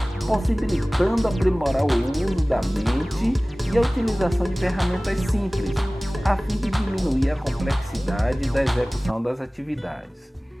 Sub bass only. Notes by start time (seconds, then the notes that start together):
0.21 G1
0.58 G1
0.69 G1
1.17 G1
1.66 G1
1.79 G2
2.14 G1
2.52 G1
2.63 G1
3.11 G1
3.59 G1
3.73 G1
4.08 G1
4.45 G1
4.56 G1
5.05 G1
5.53 G1
5.66 G1
6.01 G1
6.39 G1
6.50 G1
6.98 G1
7.46 G1
7.60 G1
7.95 G1
8.32 G1
8.43 G1
8.92 G1